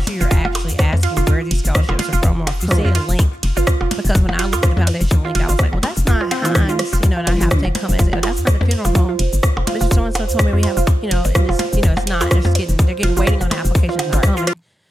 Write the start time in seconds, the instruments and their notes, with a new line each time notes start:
0.07 closed hi-hat, ride, percussion blips
0.21 fm bass F1, synth pluck F4, cabasa
0.31 fm bass F1, synth pluck F4, kick, cabasa
0.45 synth pluck F4, percussion blips
0.55 closed hi-hat, ride, percussion blips
0.69 fm bass F2, cabasa
0.79 kick, cross-stick, cabasa
0.93 fm bass F2, percussion blips
1.03 synth pluck F4, closed hi-hat, ride
1.17 fm bass F1, synth pluck F4, cabasa, percussion blips
1.27 synth pluck F4, kick, cabasa
1.51 fm bass F1, closed hi-hat, ride
1.65 fm bass G1, cabasa
1.75 kick, cross-stick, cabasa
1.89 fm bass F1, synth pluck F4, percussion blips
1.99 synth pluck F4, closed hi-hat, ride, percussion blips
2.13 fm bass F1, synth pluck F4, cabasa
2.23 fm bass F1, kick, percussion blips, cabasa
2.47 closed hi-hat, ride, percussion blips
2.61 fm bass F2, cabasa
2.71 synth pluck F4, kick, cross-stick, cabasa
2.85 fm bass F2, synth pluck F4
2.95 synth pluck F4, closed hi-hat, ride
3.09 fm bass F1, cabasa
3.19 kick, cabasa, percussion blips
3.43 fm bass F1, closed hi-hat, ride
3.57 fm bass G1, synth pluck F4, percussion blips, cabasa
3.67 synth pluck F4, kick, cross-stick, cabasa
3.81 fm bass F1, synth pluck F4, percussion blips
3.91 closed hi-hat, ride, percussion blips
4.04 fm bass F1, cabasa
4.15 fm bass F1, kick, cabasa
4.29 percussion blips
4.39 synth pluck F4, closed hi-hat, ride
4.53 fm bass F2, synth pluck F4, cabasa, percussion blips
4.63 synth pluck F4, kick, cross-stick, cabasa
4.77 fm bass F2, percussion blips
4.87 closed hi-hat, ride, percussion blips
5.01 fm bass F1, cabasa
5.11 kick, cabasa, percussion blips
5.25 synth pluck F4
5.35 fm bass F1, synth pluck F4, closed hi-hat, ride
5.49 fm bass G1, synth pluck F4, cabasa
5.59 kick, cross-stick, cabasa
5.73 fm bass F1, percussion blips
5.83 closed hi-hat, ride, percussion blips
5.97 fm bass F1, cabasa
6.07 fm bass F1, synth pluck F4, kick, cabasa
6.21 synth pluck F4, percussion blips
6.31 synth pluck C4, closed hi-hat, ride, percussion blips
6.45 synth pluck F4, closed hi-hat, cabasa, percussion blips
6.55 kick, cross-stick, cabasa
6.69 synth pluck F4, cabasa
6.79 cross-stick, closed hi-hat, ride
6.93 fm bass F1, synth pluck F4, cabasa
7.03 synth texture C5, kick, cabasa
7.17 synth pluck F4
7.27 fm bass F1, synth pluck F4, closed hi-hat, ride, percussion blips
7.41 fm bass G1, synth pluck F4, cabasa
7.51 kick, cross-stick, cabasa, percussion blips
7.65 fm bass F1, percussion blips
7.75 closed hi-hat, ride, percussion blips
7.89 fm bass F1, cabasa
7.99 fm bass F1, synth pluck F4, kick, cabasa
8.13 synth pluck F4, percussion blips
8.23 synth pluck F4, closed hi-hat, ride, percussion blips
8.37 fm bass F2, cabasa
8.47 kick, cross-stick, cabasa
8.61 fm bass F2, percussion blips
8.71 closed hi-hat, ride
8.85 fm bass F1, synth pluck F4, cabasa, percussion blips
8.95 synth pluck F4, kick, cabasa
9.09 synth pluck F4
9.19 fm bass F1, closed hi-hat, ride
9.33 fm bass G1, cabasa
9.43 kick, cross-stick, cabasa
9.57 fm bass F1, percussion blips
9.67 synth pluck F4, closed hi-hat, ride, percussion blips
9.81 fm bass F1, synth pluck F4, cabasa
9.91 fm bass F1, synth pluck F4, kick, percussion blips, cabasa
10.15 closed hi-hat, ride, percussion blips
10.29 fm bass F2, cabasa
10.39 kick, cross-stick, cabasa
10.53 fm bass F2, synth pluck F4
10.63 synth pluck F4, closed hi-hat, ride
10.77 fm bass F1, synth pluck F4, cabasa
10.87 kick, cabasa, percussion blips
11.11 fm bass F1, closed hi-hat, ride
11.25 fm bass G1, percussion blips, cabasa
11.35 synth pluck F4, kick, cross-stick, cabasa
11.49 fm bass F1, synth pluck F4, percussion blips
11.59 synth pluck F4, closed hi-hat, ride, percussion blips
11.73 fm bass F1, cabasa
11.83 fm bass F1, kick, cabasa
11.97 percussion blips
12.07 closed hi-hat, ride
12.21 fm bass F2, synth pluck F4, cabasa, percussion blips
12.31 synth pluck F4, kick, cross-stick, cabasa
12.45 fm bass F2, synth pluck F4, percussion blips
12.55 closed hi-hat, ride, percussion blips
12.69 fm bass F1, cabasa
12.79 kick, cabasa, percussion blips
13.03 fm bass F1, synth pluck F4, closed hi-hat, ride
13.17 fm bass G1, synth pluck F4, cabasa
13.27 synth pluck F4, kick, cross-stick, cabasa
13.41 fm bass F1, cabasa, percussion blips
13.51 closed hi-hat, ride, percussion blips
13.65 fm bass F1, cabasa
13.75 kick, cabasa
13.89 synth pluck F4, percussion blips
13.99 closed hi-hat, ride, percussion blips
14.13 fm bass G#1, synth pluck F4, closed hi-hat, cabasa, percussion blips
14.23 kick, cross-stick, cabasa
14.37 synth pluck F4, cabasa
14.47 synth pluck F4, cross-stick, closed hi-hat, ride